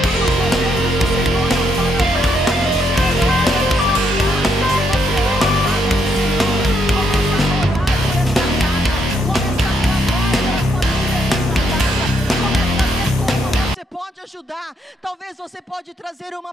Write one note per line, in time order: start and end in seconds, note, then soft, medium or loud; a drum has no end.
0.03 0.24 F1 medium
0.03 1.25 F2 medium
0.03 1.25 C3 medium
0.03 1.26 F3 loud
0.03 2.07 A#4 medium
0.03 kick loud
0.03 crash loud
0.27 0.48 F1 medium
0.27 kick medium
0.27 open hi-hat medium
0.52 0.74 F1 loud
0.52 snare loud
0.52 open hi-hat medium
0.76 0.98 F1 medium
0.76 open hi-hat medium
1.00 1.22 F1 loud
1.00 kick loud
1.00 open hi-hat medium
1.25 1.46 F1 medium
1.25 1.51 C3 medium
1.25 1.50 F3 loud
1.25 kick loud
1.25 open hi-hat medium
1.30 1.51 F2 medium
1.51 1.71 F1 medium
1.51 1.98 F2 medium
1.51 1.99 C3 medium
1.51 snare loud
1.51 open hi-hat medium
1.55 2.01 F3 medium
1.75 1.97 F1 medium
1.75 open hi-hat medium
1.99 2.20 F1 loud
1.99 3.21 F2 loud
1.99 3.21 C3 medium
1.99 3.21 F3 medium
1.99 2.15 F5 loud
1.99 kick loud
1.99 open hi-hat medium
2.16 2.31 D5 medium
2.23 2.45 F1 medium
2.23 kick medium
2.23 open hi-hat medium
2.35 2.50 D#5 loud
2.47 2.69 F1 loud
2.47 2.66 F5 loud
2.47 snare loud
2.47 open hi-hat medium
2.66 2.81 D#5 loud
2.72 2.94 F1 medium
2.72 open hi-hat medium
2.81 2.97 D5 loud
2.95 3.18 F1 loud
2.95 3.12 C5 medium
2.95 kick loud
2.95 open hi-hat loud
3.12 3.29 A#4 medium
3.22 3.42 F1 medium
3.22 3.46 F2 medium
3.22 3.47 C3 medium
3.22 3.46 F3 medium
3.22 kick medium
3.22 open hi-hat medium
3.29 3.47 C5 loud
3.44 3.67 F1 medium
3.44 3.70 F2 medium
3.44 3.62 D5 medium
3.44 snare loud
3.44 open hi-hat loud
3.49 3.71 C3 medium
3.49 3.72 F3 medium
3.62 3.78 C5 loud
3.71 3.91 G1 medium
3.71 4.92 G2 medium
3.71 4.93 D3 loud
3.71 4.95 G3 loud
3.71 kick loud
3.71 open hi-hat medium
3.78 3.96 D5 loud
3.95 4.16 G1 medium
3.95 4.11 A#4 medium
3.95 crash loud
4.12 4.29 G4 medium
4.20 4.40 G1 medium
4.20 kick medium
4.20 open hi-hat medium
4.29 4.45 G#4 medium
4.43 4.66 G1 loud
4.43 4.61 A#4 medium
4.43 snare loud
4.43 open hi-hat medium
4.61 4.78 C5 loud
4.69 4.90 G1 medium
4.69 open hi-hat medium
4.78 4.93 D5 loud
4.92 5.13 G1 loud
4.92 5.16 G2 medium
4.92 5.16 D3 medium
4.92 5.16 G3 medium
4.92 5.09 C5 medium
4.92 kick loud
4.92 open hi-hat medium
5.09 5.25 A#4 medium
5.16 5.38 G1 medium
5.16 5.64 G2 medium
5.16 5.66 D3 medium
5.16 5.69 G3 medium
5.16 kick medium
5.16 open hi-hat medium
5.25 5.41 C5 medium
5.41 5.63 G1 medium
5.41 5.67 D5 medium
5.41 snare loud
5.41 open hi-hat medium
5.66 5.87 G1 medium
5.66 6.87 G2 loud
5.66 6.89 D3 loud
5.66 6.89 G3 medium
5.66 6.78 A#4 medium
5.66 open hi-hat medium
5.91 6.11 G1 medium
5.91 kick loud
5.91 open hi-hat medium
6.16 6.36 G1 medium
6.16 open hi-hat medium
6.39 6.60 G1 loud
6.39 snare loud
6.39 open hi-hat medium
6.65 6.85 G1 medium
6.65 kick medium
6.65 open hi-hat medium
6.78 7.35 G#4 medium
6.89 7.10 G1 loud
6.89 7.12 G2 medium
6.89 7.13 D3 medium
6.89 7.13 G3 medium
6.89 kick loud
6.89 open hi-hat medium
7.14 7.34 G1 medium
7.14 7.63 G2 medium
7.14 7.62 D3 medium
7.14 7.62 G3 medium
7.14 kick medium
7.14 open hi-hat medium
7.39 7.59 G1 medium
7.39 snare medium
7.63 7.83 G1 medium
7.63 mid tom loud
7.75 floor tom medium
7.87 8.10 C1 loud
7.87 8.11 C2 loud
7.87 kick loud
7.87 open hi-hat medium
8.12 8.35 C1 medium
8.12 8.32 C2 medium
8.12 open hi-hat medium
8.25 snare soft
8.36 8.60 D#1 loud
8.36 8.61 D#2 loud
8.36 snare loud
8.36 open hi-hat medium
8.61 8.84 F1 medium
8.61 8.84 F2 loud
8.61 kick loud
8.61 open hi-hat medium
8.85 9.09 D#1 loud
8.85 9.09 D#2 loud
8.85 kick loud
8.85 open hi-hat medium
9.10 9.34 C1 medium
9.10 9.30 C2 medium
9.10 open hi-hat medium
9.34 9.58 C1 medium
9.34 9.55 C2 medium
9.34 snare loud
9.34 open hi-hat medium
9.58 10.05 C1 medium
9.58 10.07 C2 loud
9.58 kick loud
9.58 open hi-hat medium
9.84 kick loud
9.84 open hi-hat medium
10.08 10.32 A#1 medium
10.08 10.32 A#2 loud
10.08 kick loud
10.08 open hi-hat medium
10.33 10.57 F#1 loud
10.33 10.57 F#2 loud
10.33 snare loud
10.33 open hi-hat medium
10.57 10.82 C1 medium
10.57 10.78 C2 medium
10.57 open hi-hat medium
10.82 11.29 C1 loud
10.82 11.32 C2 loud
10.82 kick loud
10.82 open hi-hat loud
11.07 open hi-hat medium
11.31 11.55 C1 medium
11.31 11.53 C2 medium
11.31 snare loud
11.31 open hi-hat medium
11.56 11.80 F1 medium
11.56 11.81 F2 loud
11.56 kick loud
11.56 open hi-hat medium
11.68 snare soft
11.80 12.04 C1 medium
11.80 12.06 C2 loud
11.80 kick loud
11.80 crash loud
12.06 12.29 C1 medium
12.06 12.27 C2 medium
12.06 open hi-hat medium
12.30 12.54 D#1 loud
12.30 12.56 D#2 loud
12.30 snare loud
12.30 open hi-hat medium
12.54 12.78 F1 loud
12.54 12.80 F2 loud
12.54 kick loud
12.54 open hi-hat medium
12.79 13.03 D#1 loud
12.79 13.05 D#2 medium
12.79 kick loud
12.79 open hi-hat medium
13.04 13.28 C1 medium
13.04 13.25 C2 medium
13.04 open hi-hat medium
13.28 13.53 C1 medium
13.28 13.50 C2 medium
13.28 snare loud
13.28 open hi-hat medium
13.53 13.74 C1 medium
13.53 13.74 C2 loud
13.53 kick loud
13.53 open hi-hat medium